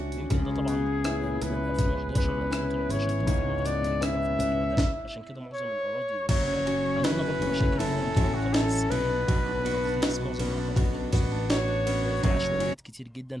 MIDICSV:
0, 0, Header, 1, 6, 480
1, 0, Start_track
1, 0, Key_signature, 3, "minor"
1, 0, Tempo, 741656
1, 196, Time_signature, 4, 2, 24, 8
1, 2116, Tempo, 751880
1, 5956, Tempo, 738916
1, 8205, End_track
2, 0, Start_track
2, 0, Title_t, "Flugelhorn"
2, 0, Program_c, 0, 56
2, 204, Note_on_c, 0, 68, 92
2, 924, Note_on_c, 0, 71, 81
2, 934, Note_off_c, 0, 68, 0
2, 1398, Note_off_c, 0, 71, 0
2, 1407, Note_on_c, 0, 71, 79
2, 1885, Note_on_c, 0, 73, 90
2, 1895, Note_off_c, 0, 71, 0
2, 2367, Note_on_c, 0, 74, 94
2, 2377, Note_off_c, 0, 73, 0
2, 2607, Note_on_c, 0, 76, 105
2, 2616, Note_off_c, 0, 74, 0
2, 3321, Note_off_c, 0, 76, 0
2, 3563, Note_on_c, 0, 73, 99
2, 4019, Note_off_c, 0, 73, 0
2, 4045, Note_on_c, 0, 73, 108
2, 4524, Note_on_c, 0, 71, 105
2, 4533, Note_off_c, 0, 73, 0
2, 4997, Note_on_c, 0, 69, 93
2, 5007, Note_off_c, 0, 71, 0
2, 5355, Note_on_c, 0, 66, 79
2, 5365, Note_off_c, 0, 69, 0
2, 5475, Note_on_c, 0, 69, 85
2, 5485, Note_off_c, 0, 66, 0
2, 5713, Note_on_c, 0, 71, 95
2, 5722, Note_off_c, 0, 69, 0
2, 6675, Note_off_c, 0, 71, 0
2, 7401, Note_on_c, 0, 73, 111
2, 7851, Note_off_c, 0, 73, 0
2, 7881, Note_on_c, 0, 73, 120
2, 8205, Note_off_c, 0, 73, 0
2, 8205, End_track
3, 0, Start_track
3, 0, Title_t, "Grand piano"
3, 0, Program_c, 1, 0
3, 0, Control_c, 1, 64, 127
3, 0, Note_on_c, 1, 54, 59
3, 0, Note_on_c, 1, 61, 43
3, 0, Note_on_c, 1, 62, 42
3, 0, Note_on_c, 1, 66, 50
3, 168, Note_off_c, 1, 54, 0
3, 183, Note_off_c, 1, 61, 0
3, 183, Note_off_c, 1, 62, 0
3, 185, Note_off_c, 1, 66, 0
3, 195, Note_on_c, 1, 49, 64
3, 204, Control_c, 1, 64, 0
3, 304, Control_c, 1, 64, 127
3, 676, Note_on_c, 1, 59, 48
3, 677, Note_on_c, 1, 61, 43
3, 680, Note_on_c, 1, 64, 57
3, 1139, Note_off_c, 1, 59, 0
3, 1140, Note_off_c, 1, 61, 0
3, 1141, Note_off_c, 1, 64, 0
3, 1628, Note_on_c, 1, 59, 45
3, 1630, Note_on_c, 1, 61, 47
3, 1635, Note_on_c, 1, 64, 52
3, 2089, Note_off_c, 1, 49, 0
3, 2098, Note_off_c, 1, 59, 0
3, 2099, Note_off_c, 1, 61, 0
3, 2102, Note_off_c, 1, 64, 0
3, 2115, Note_on_c, 1, 44, 65
3, 2588, Note_on_c, 1, 59, 50
3, 2588, Note_on_c, 1, 61, 48
3, 2592, Note_on_c, 1, 64, 54
3, 3047, Note_off_c, 1, 44, 0
3, 3055, Note_off_c, 1, 59, 0
3, 3055, Note_off_c, 1, 61, 0
3, 3057, Note_off_c, 1, 64, 0
3, 3081, Control_c, 1, 64, 0
3, 4041, Note_on_c, 1, 54, 65
3, 4148, Control_c, 1, 64, 127
3, 4283, Note_on_c, 1, 61, 52
3, 4523, Note_on_c, 1, 64, 57
3, 4757, Note_off_c, 1, 61, 0
3, 4767, Note_on_c, 1, 61, 54
3, 4995, Note_off_c, 1, 64, 0
3, 5005, Note_on_c, 1, 64, 59
3, 5230, Note_off_c, 1, 61, 0
3, 5240, Note_on_c, 1, 61, 51
3, 5466, Note_off_c, 1, 64, 0
3, 5475, Note_on_c, 1, 64, 54
3, 5691, Note_off_c, 1, 54, 0
3, 5702, Note_off_c, 1, 61, 0
3, 5708, Note_off_c, 1, 64, 0
3, 5712, Note_on_c, 1, 59, 64
3, 5724, Control_c, 1, 64, 0
3, 5843, Control_c, 1, 64, 127
3, 5952, Note_on_c, 1, 66, 57
3, 6182, Note_off_c, 1, 59, 0
3, 6192, Note_on_c, 1, 59, 55
3, 6427, Note_off_c, 1, 66, 0
3, 6436, Note_on_c, 1, 66, 60
3, 6669, Note_off_c, 1, 59, 0
3, 6679, Note_on_c, 1, 59, 54
3, 6904, Note_off_c, 1, 66, 0
3, 6914, Note_on_c, 1, 66, 56
3, 7148, Note_off_c, 1, 59, 0
3, 7158, Note_on_c, 1, 59, 54
3, 7381, Note_off_c, 1, 66, 0
3, 7391, Note_on_c, 1, 66, 55
3, 7621, Note_off_c, 1, 59, 0
3, 7630, Note_on_c, 1, 59, 70
3, 7857, Note_off_c, 1, 66, 0
3, 7865, Note_off_c, 1, 59, 0
3, 7867, Note_on_c, 1, 54, 72
3, 7882, Control_c, 1, 64, 0
3, 8004, Control_c, 1, 64, 127
3, 8113, Note_on_c, 1, 61, 57
3, 8205, Note_off_c, 1, 54, 0
3, 8205, Note_off_c, 1, 61, 0
3, 8205, End_track
4, 0, Start_track
4, 0, Title_t, "Steel-string acoustic guitar"
4, 0, Program_c, 2, 25
4, 0, Note_on_c, 2, 57, 53
4, 0, Note_on_c, 2, 61, 55
4, 0, Note_on_c, 2, 66, 59
4, 195, Note_on_c, 2, 49, 69
4, 244, Note_off_c, 2, 66, 0
4, 245, Note_off_c, 2, 57, 0
4, 436, Note_on_c, 2, 59, 57
4, 455, Note_off_c, 2, 61, 0
4, 675, Note_on_c, 2, 64, 53
4, 906, Note_off_c, 2, 59, 0
4, 914, Note_on_c, 2, 59, 53
4, 1154, Note_on_c, 2, 68, 59
4, 1386, Note_off_c, 2, 59, 0
4, 1394, Note_on_c, 2, 59, 53
4, 1632, Note_off_c, 2, 64, 0
4, 1634, Note_on_c, 2, 64, 58
4, 1866, Note_off_c, 2, 68, 0
4, 1874, Note_on_c, 2, 68, 63
4, 2109, Note_off_c, 2, 49, 0
4, 2117, Note_on_c, 2, 49, 77
4, 2348, Note_off_c, 2, 59, 0
4, 2356, Note_on_c, 2, 59, 55
4, 2589, Note_off_c, 2, 64, 0
4, 2592, Note_on_c, 2, 64, 60
4, 2824, Note_off_c, 2, 59, 0
4, 2831, Note_on_c, 2, 59, 53
4, 3120, Note_off_c, 2, 59, 0
4, 3121, Note_off_c, 2, 68, 0
4, 3122, Note_off_c, 2, 49, 0
4, 3440, Note_off_c, 2, 64, 0
4, 4042, Note_on_c, 2, 42, 73
4, 4164, Note_on_c, 2, 61, 54
4, 4288, Note_on_c, 2, 66, 60
4, 4406, Note_off_c, 2, 61, 0
4, 4408, Note_on_c, 2, 61, 54
4, 4528, Note_off_c, 2, 66, 0
4, 4530, Note_on_c, 2, 66, 66
4, 4644, Note_off_c, 2, 61, 0
4, 4647, Note_on_c, 2, 61, 55
4, 4767, Note_on_c, 2, 57, 55
4, 4884, Note_off_c, 2, 61, 0
4, 4887, Note_on_c, 2, 61, 54
4, 4995, Note_off_c, 2, 42, 0
4, 5003, Note_on_c, 2, 42, 79
4, 5121, Note_off_c, 2, 61, 0
4, 5123, Note_on_c, 2, 61, 57
4, 5237, Note_off_c, 2, 66, 0
4, 5239, Note_on_c, 2, 66, 62
4, 5358, Note_off_c, 2, 61, 0
4, 5361, Note_on_c, 2, 61, 56
4, 5478, Note_off_c, 2, 66, 0
4, 5480, Note_on_c, 2, 66, 67
4, 5595, Note_off_c, 2, 61, 0
4, 5598, Note_on_c, 2, 61, 63
4, 5717, Note_off_c, 2, 42, 0
4, 5718, Note_on_c, 2, 47, 78
4, 5766, Note_off_c, 2, 57, 0
4, 5831, Note_off_c, 2, 61, 0
4, 5834, Note_on_c, 2, 62, 61
4, 5946, Note_off_c, 2, 47, 0
4, 5954, Note_on_c, 2, 47, 81
4, 6064, Note_off_c, 2, 62, 0
4, 6072, Note_on_c, 2, 62, 61
4, 6190, Note_off_c, 2, 66, 0
4, 6192, Note_on_c, 2, 66, 64
4, 6309, Note_off_c, 2, 62, 0
4, 6317, Note_on_c, 2, 62, 62
4, 6432, Note_off_c, 2, 66, 0
4, 6435, Note_on_c, 2, 66, 69
4, 6549, Note_off_c, 2, 62, 0
4, 6557, Note_on_c, 2, 62, 62
4, 6679, Note_on_c, 2, 61, 55
4, 6787, Note_off_c, 2, 62, 0
4, 6794, Note_on_c, 2, 62, 61
4, 6906, Note_off_c, 2, 47, 0
4, 6914, Note_on_c, 2, 47, 77
4, 7027, Note_off_c, 2, 62, 0
4, 7034, Note_on_c, 2, 62, 56
4, 7150, Note_off_c, 2, 66, 0
4, 7153, Note_on_c, 2, 66, 66
4, 7267, Note_off_c, 2, 62, 0
4, 7275, Note_on_c, 2, 62, 66
4, 7388, Note_off_c, 2, 66, 0
4, 7391, Note_on_c, 2, 66, 71
4, 7504, Note_off_c, 2, 62, 0
4, 7512, Note_on_c, 2, 62, 66
4, 7630, Note_off_c, 2, 61, 0
4, 7633, Note_on_c, 2, 61, 61
4, 7746, Note_off_c, 2, 62, 0
4, 7754, Note_on_c, 2, 62, 59
4, 7869, Note_on_c, 2, 42, 80
4, 7872, Note_off_c, 2, 47, 0
4, 7922, Note_off_c, 2, 62, 0
4, 7990, Note_off_c, 2, 61, 0
4, 7990, Note_on_c, 2, 61, 62
4, 8108, Note_off_c, 2, 66, 0
4, 8111, Note_on_c, 2, 66, 69
4, 8205, Note_off_c, 2, 42, 0
4, 8205, Note_off_c, 2, 61, 0
4, 8205, Note_off_c, 2, 66, 0
4, 8205, End_track
5, 0, Start_track
5, 0, Title_t, "Fretless electric bass"
5, 0, Program_c, 3, 35
5, 0, Note_on_c, 3, 37, 77
5, 170, Note_off_c, 3, 37, 0
5, 198, Note_on_c, 3, 37, 102
5, 889, Note_off_c, 3, 37, 0
5, 918, Note_on_c, 3, 37, 85
5, 1369, Note_off_c, 3, 37, 0
5, 1394, Note_on_c, 3, 37, 91
5, 1848, Note_off_c, 3, 37, 0
5, 1871, Note_on_c, 3, 32, 87
5, 2119, Note_off_c, 3, 32, 0
5, 2119, Note_on_c, 3, 37, 98
5, 2808, Note_off_c, 3, 37, 0
5, 2830, Note_on_c, 3, 37, 80
5, 3055, Note_off_c, 3, 37, 0
5, 4043, Note_on_c, 3, 30, 93
5, 4738, Note_off_c, 3, 30, 0
5, 4759, Note_on_c, 3, 30, 88
5, 5212, Note_off_c, 3, 30, 0
5, 5239, Note_on_c, 3, 33, 80
5, 5691, Note_off_c, 3, 33, 0
5, 5712, Note_on_c, 3, 35, 102
5, 5936, Note_off_c, 3, 35, 0
5, 5956, Note_on_c, 3, 35, 105
5, 6651, Note_off_c, 3, 35, 0
5, 6672, Note_on_c, 3, 35, 90
5, 7126, Note_off_c, 3, 35, 0
5, 7153, Note_on_c, 3, 33, 86
5, 7847, Note_off_c, 3, 33, 0
5, 7873, Note_on_c, 3, 30, 112
5, 8205, Note_off_c, 3, 30, 0
5, 8205, End_track
6, 0, Start_track
6, 0, Title_t, "Drums"
6, 78, Note_on_c, 9, 42, 43
6, 143, Note_off_c, 9, 42, 0
6, 196, Note_on_c, 9, 42, 76
6, 198, Note_on_c, 9, 36, 81
6, 260, Note_off_c, 9, 42, 0
6, 263, Note_off_c, 9, 36, 0
6, 438, Note_on_c, 9, 42, 58
6, 503, Note_off_c, 9, 42, 0
6, 676, Note_on_c, 9, 42, 75
6, 679, Note_on_c, 9, 37, 98
6, 740, Note_off_c, 9, 42, 0
6, 744, Note_off_c, 9, 37, 0
6, 916, Note_on_c, 9, 42, 75
6, 981, Note_off_c, 9, 42, 0
6, 1155, Note_on_c, 9, 42, 76
6, 1156, Note_on_c, 9, 36, 89
6, 1220, Note_off_c, 9, 42, 0
6, 1221, Note_off_c, 9, 36, 0
6, 1394, Note_on_c, 9, 42, 70
6, 1395, Note_on_c, 9, 36, 75
6, 1458, Note_off_c, 9, 42, 0
6, 1460, Note_off_c, 9, 36, 0
6, 1634, Note_on_c, 9, 42, 73
6, 1637, Note_on_c, 9, 37, 96
6, 1699, Note_off_c, 9, 42, 0
6, 1702, Note_off_c, 9, 37, 0
6, 1880, Note_on_c, 9, 42, 71
6, 1944, Note_off_c, 9, 42, 0
6, 1999, Note_on_c, 9, 42, 44
6, 2064, Note_off_c, 9, 42, 0
6, 2119, Note_on_c, 9, 36, 94
6, 2120, Note_on_c, 9, 42, 88
6, 2183, Note_off_c, 9, 36, 0
6, 2184, Note_off_c, 9, 42, 0
6, 2362, Note_on_c, 9, 42, 65
6, 2426, Note_off_c, 9, 42, 0
6, 2483, Note_on_c, 9, 42, 47
6, 2547, Note_off_c, 9, 42, 0
6, 2596, Note_on_c, 9, 42, 77
6, 2600, Note_on_c, 9, 37, 98
6, 2660, Note_off_c, 9, 42, 0
6, 2664, Note_off_c, 9, 37, 0
6, 2837, Note_on_c, 9, 42, 77
6, 2900, Note_off_c, 9, 42, 0
6, 3075, Note_on_c, 9, 36, 94
6, 3080, Note_on_c, 9, 38, 83
6, 3139, Note_off_c, 9, 36, 0
6, 3144, Note_off_c, 9, 38, 0
6, 4043, Note_on_c, 9, 51, 76
6, 4044, Note_on_c, 9, 36, 90
6, 4044, Note_on_c, 9, 49, 90
6, 4107, Note_off_c, 9, 51, 0
6, 4108, Note_off_c, 9, 36, 0
6, 4108, Note_off_c, 9, 49, 0
6, 4287, Note_on_c, 9, 51, 52
6, 4351, Note_off_c, 9, 51, 0
6, 4523, Note_on_c, 9, 51, 66
6, 4527, Note_on_c, 9, 38, 106
6, 4587, Note_off_c, 9, 51, 0
6, 4591, Note_off_c, 9, 38, 0
6, 4765, Note_on_c, 9, 51, 65
6, 4829, Note_off_c, 9, 51, 0
6, 4885, Note_on_c, 9, 36, 90
6, 4949, Note_off_c, 9, 36, 0
6, 5010, Note_on_c, 9, 51, 70
6, 5073, Note_off_c, 9, 51, 0
6, 5242, Note_on_c, 9, 36, 81
6, 5245, Note_on_c, 9, 51, 61
6, 5306, Note_off_c, 9, 36, 0
6, 5309, Note_off_c, 9, 51, 0
6, 5481, Note_on_c, 9, 51, 62
6, 5484, Note_on_c, 9, 38, 98
6, 5545, Note_off_c, 9, 51, 0
6, 5548, Note_off_c, 9, 38, 0
6, 5721, Note_on_c, 9, 51, 60
6, 5785, Note_off_c, 9, 51, 0
6, 5956, Note_on_c, 9, 36, 103
6, 5957, Note_on_c, 9, 51, 72
6, 6021, Note_off_c, 9, 36, 0
6, 6022, Note_off_c, 9, 51, 0
6, 6199, Note_on_c, 9, 51, 54
6, 6264, Note_off_c, 9, 51, 0
6, 6434, Note_on_c, 9, 51, 66
6, 6438, Note_on_c, 9, 38, 112
6, 6499, Note_off_c, 9, 51, 0
6, 6503, Note_off_c, 9, 38, 0
6, 6677, Note_on_c, 9, 51, 69
6, 6742, Note_off_c, 9, 51, 0
6, 6917, Note_on_c, 9, 36, 97
6, 6922, Note_on_c, 9, 51, 74
6, 6982, Note_off_c, 9, 36, 0
6, 6987, Note_off_c, 9, 51, 0
6, 7152, Note_on_c, 9, 51, 64
6, 7155, Note_on_c, 9, 36, 84
6, 7217, Note_off_c, 9, 51, 0
6, 7219, Note_off_c, 9, 36, 0
6, 7394, Note_on_c, 9, 51, 66
6, 7397, Note_on_c, 9, 38, 105
6, 7459, Note_off_c, 9, 51, 0
6, 7462, Note_off_c, 9, 38, 0
6, 7635, Note_on_c, 9, 51, 68
6, 7700, Note_off_c, 9, 51, 0
6, 7873, Note_on_c, 9, 36, 95
6, 7873, Note_on_c, 9, 51, 73
6, 7938, Note_off_c, 9, 36, 0
6, 7938, Note_off_c, 9, 51, 0
6, 8112, Note_on_c, 9, 51, 54
6, 8177, Note_off_c, 9, 51, 0
6, 8205, End_track
0, 0, End_of_file